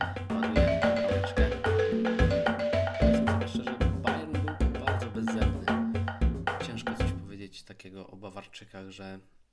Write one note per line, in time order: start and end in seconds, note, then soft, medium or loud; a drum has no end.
0.01 bombo rim loud
0.01 djembe bass medium
0.16 cowbell medium
0.16 djembe bass medium
0.30 djembe slap medium
0.30 high conga medium
0.43 bombo rim medium
0.43 cowbell medium
0.43 djembe slap medium
0.56 0.70 D5 loud
0.56 bombo low loud
0.56 cowbell medium
0.56 djembe bass medium
0.56 low conga medium
0.68 0.74 E5 medium
0.68 djembe tone medium
0.82 0.95 D5 loud
0.82 bombo rim loud
0.82 cowbell medium
0.82 djembe slap medium
0.82 high conga medium
0.96 1.11 D5 medium
1.09 1.35 B4 loud
1.09 cowbell medium
1.09 djembe bass medium
1.24 bombo rim medium
1.37 1.66 B4 loud
1.37 bombo low loud
1.37 cowbell medium
1.37 high conga medium
1.37 low conga medium
1.51 bombo rim soft
1.51 cowbell medium
1.51 djembe tone medium
1.64 1.79 A4 medium
1.64 bombo rim medium
1.64 djembe slap medium
1.64 djembe bass medium
1.79 2.06 B4 medium
1.79 cowbell medium
1.92 bombo rim soft
1.92 djembe slap soft
1.92 high conga medium
2.05 2.18 B4 medium
2.05 bombo rim medium
2.05 cowbell medium
2.05 djembe slap soft
2.19 2.33 B4 loud
2.19 bombo low loud
2.19 cowbell medium
2.19 low conga medium
2.19 djembe bass loud
2.31 2.58 D5 medium
2.31 djembe tone medium
2.46 bombo rim loud
2.46 cowbell medium
2.46 djembe slap medium
2.46 high conga medium
2.59 2.72 D5 medium
2.73 2.93 E5 loud
2.73 cowbell medium
2.73 djembe bass medium
2.87 bombo rim medium
2.94 3.00 E5 medium
3.00 3.64 D5 loud
3.00 bombo low loud
3.00 cowbell medium
3.00 high conga medium
3.00 low conga medium
3.14 bombo rim soft
3.14 cowbell medium
3.27 bombo rim loud
3.27 djembe slap medium
3.27 djembe bass loud
3.41 cowbell medium
3.54 bombo rim soft
3.54 djembe slap soft
3.54 high conga medium
3.67 bombo rim medium
3.67 cowbell medium
3.67 djembe slap soft
3.80 bombo low loud
3.80 cowbell medium
3.80 djembe bass loud
3.80 low conga medium
3.93 djembe tone medium
4.07 bombo rim loud
4.07 cowbell medium
4.07 djembe slap medium
4.07 high conga medium
4.33 cowbell medium
4.33 djembe bass medium
4.48 bombo rim medium
4.60 bombo low loud
4.60 cowbell soft
4.60 high conga medium
4.60 low conga medium
4.74 bombo rim soft
4.74 cowbell medium
4.74 djembe tone medium
4.87 bombo rim loud
4.87 djembe slap medium
4.87 djembe bass medium
5.02 cowbell medium
5.14 bombo rim soft
5.14 djembe slap soft
5.14 high conga medium
5.28 bombo rim medium
5.28 cowbell medium
5.28 djembe slap soft
5.41 bombo low loud
5.41 cowbell medium
5.41 djembe bass medium
5.41 low conga medium
5.55 djembe tone medium
5.68 bombo rim loud
5.68 cowbell medium
5.68 djembe slap medium
5.68 high conga medium
5.94 cowbell medium
5.94 djembe slap soft
5.94 djembe bass medium
6.08 bombo rim medium
6.21 bombo low loud
6.21 cowbell soft
6.21 high conga medium
6.21 low conga medium
6.34 djembe slap soft
6.34 djembe tone medium
6.34 high conga soft
6.47 bombo rim loud
6.47 djembe slap medium
6.60 cowbell medium
6.60 low conga soft
6.74 bombo rim soft
6.74 high conga medium
6.86 bombo rim medium
6.86 cowbell medium
6.86 djembe slap soft
6.86 high conga medium
7.00 bombo low medium
7.00 cowbell medium
7.00 djembe bass loud
7.00 low conga medium